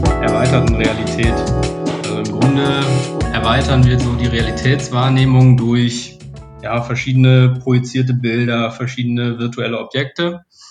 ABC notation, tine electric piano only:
X:1
M:4/4
L:1/8
Q:"Swing 16ths" 1/4=76
K:F#m
V:1 name="Tine electric piano"
[E,DFGe]3 [E,DFGc]2 z [E,DFGc]2 | [^D,A,Fc]3 [D,A,Fc] z4 | [A,EA]3 [A,EF]2 [A,EF]3 |]